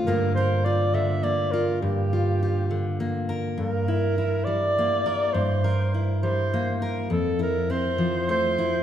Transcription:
<<
  \new Staff \with { instrumentName = "Alto saxophone" } { \time 6/8 \key c \mixolydian \tempo 4. = 68 bes'8 c''8 d''8 e''8 d''8 bes'8 | g'2 r4 | bes'4. d''4. | c''4 r8 c''4 r8 |
a'8 bes'8 c''4 c''4 | }
  \new Staff \with { instrumentName = "Steel-string acoustic guitar" } { \time 6/8 \key c \mixolydian << { <d bes f'>8 bes'8 f'4 bes8 f'8 | r8 f'8 f'4 bes8 bes'8 | r8 e'8 e'4 bes8 bes'8 | r8 bes'8 e'4 bes8 bes'8 |
r8 e'8 c'4 a8 e'8 | } \\ { g,4. d4. | g,4. d4. | g,4. g4. | g,4. g4. |
f,4. f4. | } >> }
>>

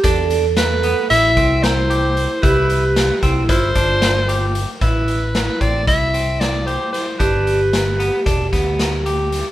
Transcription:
<<
  \new Staff \with { instrumentName = "Soprano saxophone" } { \time 9/8 \key a \minor \tempo 4. = 75 r4 b'4 e''4 c''4. | b'4. r8 c''2 r8 | b'4. d''8 e''4 d''8 c''8 c''8 | b'2 r2 r8 | }
  \new Staff \with { instrumentName = "Vibraphone" } { \time 9/8 \key a \minor a'2 e'2~ e'8 | g'4. e'8 f'2 r8 | e'1~ e'8 | g'1~ g'8 | }
  \new Staff \with { instrumentName = "Clean electric guitar" } { \time 9/8 \key a \minor d'4 r8 b8 e'8 c'4 g'4 | e'4 r8 c'8 e'8 d'4 g'4 | e'4 r8 c'8 e'8 c'4 g'4 | d'4 r8 b8 d'8 b4 g'4 | }
  \new Staff \with { instrumentName = "Fretless electric bass" } { \clef bass \time 9/8 \key a \minor e,2 a,,8 c,2 | c,4. c,8 g,,8 g,,2 | a,,4. a,,8 c,2 r8 | g,,2 e,,8 d,2 | }
  \new DrumStaff \with { instrumentName = "Drums" } \drummode { \time 9/8 <hh bd>8 hh8 <hh sn>8 hh8 hh8 <hh bd>8 <hh sn>8 hh8 hh8 | <hh bd>8 hh8 <hh sn>8 <hh bd sn>8 <hh bd>8 <hh bd>8 <hh sn>8 hh8 hh8 | <hh bd>8 hh8 <hh sn>8 <hh bd>8 <hh bd>8 hh8 <hh sn>8 hh8 <hh sn>8 | <hh bd>8 hh8 <hh sn>8 hh8 <hh bd>8 <hh bd sn>8 <hh sn>8 hh8 <hh sn>8 | }
>>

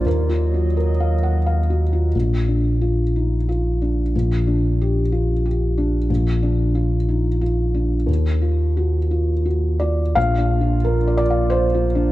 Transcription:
<<
  \new Staff \with { instrumentName = "Felt piano" } { \time 3/4 \key bes \major \tempo 4 = 90 << { bes'2~ bes'8 r8 | r2. | r2. | r2. |
r2 r8 d''8 | f''4. d''8 c''4 | } \\ { \tuplet 3/2 { ees,8 f'8 ges'8 bes'8 f''8 ges''8 f''8 ges'8 f'8 } | bes,,8 d'8 f'8 ees'8 f'8 d'8 | bes,,8 d'8 g'8 f'8 g'8 d'8 | bes,,8 d'8 f'8 ees'8 f'8 d'8 |
ees,8 f'8 ges'8 f'8 ges'8 f'8 | \tuplet 3/2 { bes,,8 d'8 f'8 bes'8 d''8 f''8 d''8 f'8 d'8 } | } >> }
  \new Staff \with { instrumentName = "Ambient pad" } { \time 3/4 \key bes \major <ges bes ees''>2. | r2. | r2. | r2. |
r2. | <bes f' d''>2. | }
  \new Staff \with { instrumentName = "Sub bass" } { \clef bass \time 3/4 \key bes \major ees,2. | bes,,2.~ | bes,,2.~ | bes,,2. |
ees,2. | bes,,2. | }
>>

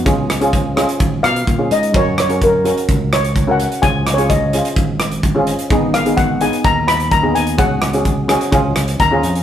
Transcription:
<<
  \new Staff \with { instrumentName = "Steel pan" } { \time 4/4 \key cis \mixolydian \tempo 4 = 128 r2 r8 eis''4 dis''8 | cis''8 cis''8 ais'4 r8 cis''8~ \tuplet 3/2 { cis''8 fis''4 } | \tuplet 3/2 { gis''4 cis''8 } dis''4 r2 | r8 eis''8 fis''8 gis''8 ais''8 b''8 ais''8 gis''8 |
fis''4. r4. ais''4 | }
  \new Staff \with { instrumentName = "Steel pan" } { \time 4/4 \key cis \mixolydian <cis' eis' gis'>8 r16 <cis' eis' gis'>8 r16 <cis' eis' gis'>4 r8. <cis' eis' gis'>8 r16 | <cis' fis' ais'>8 r16 <cis' fis' ais'>8 r16 <cis' fis' ais'>4 r8. <cis' fis' ais'>8 r16 | <cis' eis' gis'>8 r16 <cis' eis' gis'>8 r16 <cis' eis' gis'>4 r8. <cis' eis' gis'>8 r16 | <b dis' gis'>8 r16 <b dis' gis'>8 r16 <b dis' gis'>4 r8. <b dis' gis'>8 r16 |
<cis' fis' gis'>8 r16 <cis' fis' gis'>8 r16 <cis' fis' gis'>8 <cis' eis' gis'>4 r16 <cis' eis' gis'>8 r16 | }
  \new Staff \with { instrumentName = "Fingered electric bass" } { \clef bass \time 4/4 \key cis \mixolydian cis,2 gis,,8 b,8 ais,8 gis,8 | fis,2 cis,2 | cis,2 gis,,2 | gis,,2 dis,2 |
cis,2 cis,8 cis,8 dis,8 eis,8 | }
  \new DrumStaff \with { instrumentName = "Drums" } \drummode { \time 4/4 <hh bd>8 <hh ss>16 hh16 <hh bd>8 <hh ss>16 hh16 <hh bd>8 <hh ss>16 hh16 <hh bd>8 hh16 hh16 | <hh bd>8 <hh ss>16 hh16 <hh bd>8 hh16 hh16 <hh bd>8 <hh ss>16 hh16 <hh bd>8 hh16 hh16 | <hh bd>8 <hh ss>16 hh16 <hh bd>8 hh16 hh16 <hh bd>8 <hh ss>16 hh16 <hh bd>8 hh16 hh16 | <hh bd>8 <hh ss>16 hh16 <hh bd>8 hh16 hh16 <hh bd>8 <hh ss>16 hh16 <hh bd>8 hh16 hh16 |
<hh bd>8 <hh ss>16 hh16 <hh bd>8 <hh ss>16 hh16 <hh bd>8 <hh ss>16 hh16 <hh bd>8 hh16 hh16 | }
>>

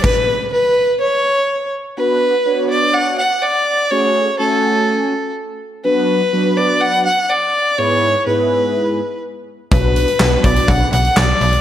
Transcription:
<<
  \new Staff \with { instrumentName = "Fiddle" } { \time 4/4 \key b \dorian \tempo 4 = 124 b'4 b'4 cis''4. r8 | b'4. d''8 fis''8 fis''8 d''4 | cis''4 a'2 r4 | b'4. d''8 fis''8 fis''8 d''4 |
cis''4 b'2 r4 | b'4. d''8 fis''8 fis''8 d''4 | }
  \new Staff \with { instrumentName = "Analog polysynth" } { \time 4/4 \key b \dorian r1 | <b d' fis' b'>8. r16 <b d' fis' cis''>4. r4. | <a cis' fis' gis'>8. r16 <a cis' fis' gis''>4. r4. | <fis b d' fis' b'>8. r16 <fis b d' fis' b'>4. r4. |
<gis, b e' gis' b'>8. r16 <gis, b e' gis' b'>4. r4. | <b d' fis' b'>8. r16 <b d' fis' b'>4. r4. | }
  \new Staff \with { instrumentName = "FM bass" } { \clef bass \time 4/4 \key b \dorian r1 | r1 | r1 | r1 |
r1 | b,,4 b,,8 b,,8 b,,8 b,,8 b,,8 b,,8 | }
  \new DrumStaff \with { instrumentName = "Drums" } \drummode { \time 4/4 <cymc bd>4 r4 r4 r4 | r4 r4 r4 r4 | r4 r4 r4 r4 | r4 r4 r4 r4 |
r4 r4 r4 r4 | <hh bd>8 hh16 hh16 <hc sn>8 <hh bd>16 hh16 <hh bd>8 hh16 hh16 <hc sn>8 hho16 hh16 | }
>>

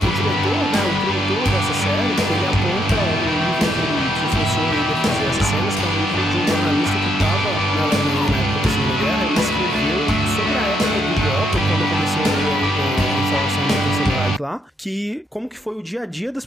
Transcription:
<<
  \new Staff \with { instrumentName = "Lead electric guitar" } { \time 4/4 \key g \major \tempo 4 = 83 b'8 a'8 b'8 d''8 d''4. r8 | a''8 g''4. e''8 e''8 d''8. r16 | r8 a''8 g''8 e''8 d''4. r8 | b'8 a'8 b'8 d''8 e''8 e''8 fis''8. r16 |
b'8 a'8 b'4 b'4. r8 | }
  \new Staff \with { instrumentName = "Distorted electric guitar" } { \clef bass \time 4/4 \key g \major <g, d g b d' g'>8 <g, d g b d' g'>8 <g, d g b d' g'>8 <g, d g b d' g'>8 <g, d g b d' g'>8 <g, d g b d' g'>8 <g, d g b d' g'>8 <g, d g b d' g'>8 | <e, b, e g e' g'>8 <e, b, e g e' g'>8 <e, b, e g e' g'>8 <e, b, e g e' g'>8 <e, b, e g e' g'>8 <e, b, e g e' g'>8 <e, b, e g e' g'>8 <g, d g b d' g'>8 | <g, d g b d' g'>8 <g, d g b d' g'>8 <g, d g b d' g'>8 <g, d g b d' g'>8 <g, d g b d' g'>8 <g, d g b d' g'>8 <g, d g b d' g'>8 <g, d g b d' g'>8 | <d fis a d' fis'>8 <d fis a d' fis'>8 <d fis a d' fis'>8 <d fis a d' fis'>8 <d fis a d' fis'>8 <d fis a d' fis'>8 <d fis a d' fis'>8 <d fis a d' fis'>8 |
<g, d g b d' g'>8 <g, d g b d' g'>8 <g, d g b d' g'>8 <g, d g b d' g'>8 <g, d g b d' g'>8 <g, d g b d' g'>8 <g, d g b d' g'>8 <g, d g b d' g'>8 | }
  \new Staff \with { instrumentName = "Picked electric bass" } { \clef bass \time 4/4 \key g \major g,,8 g,,8 g,,8 g,,8 g,,8 g,,8 g,,8 g,,8 | e,,8 e,,8 e,,8 e,,8 e,,8 e,,8 e,,8 g,,8 | g,,8 g,,8 g,,8 g,,8 g,,8 g,,8 g,,8 cis,8 | d,8 d,8 d,8 d,8 d,8 d,8 d,8 fis,,8 |
g,,8 g,,8 g,,8 g,,8 g,,8 g,,8 g,,8 g,,8 | }
  \new DrumStaff \with { instrumentName = "Drums" } \drummode { \time 4/4 <cymc bd>4 <cymc sn>4 <cymc bd>4 <cymc sn>8 bd8 | <cymc bd>4 <cymc sn>4 <cymc bd>4 <cymc sn>8 bd8 | cymc4 <cymc sn>4 <cymc bd>4 <cymc sn>8 bd8 | <cymc bd>4 <cymc sn>4 <cymc bd>4 <cymc sn>8 bd8 |
<cymc bd>4 <cymc sn>4 <cymc bd>4 <cymc sn>8 bd8 | }
>>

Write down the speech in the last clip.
O diretor, né, o produtor dessa série, ele aponta um livro que ele que influenciou ele a fazer essas cenas, que é um livro de um jornalista que estava na Alemanha na época da Segunda Guerra e escreveu sobre a época do golpe, quando aconteceu a, instalação do Terceiro Reich lá, que como que foi o dia a dia das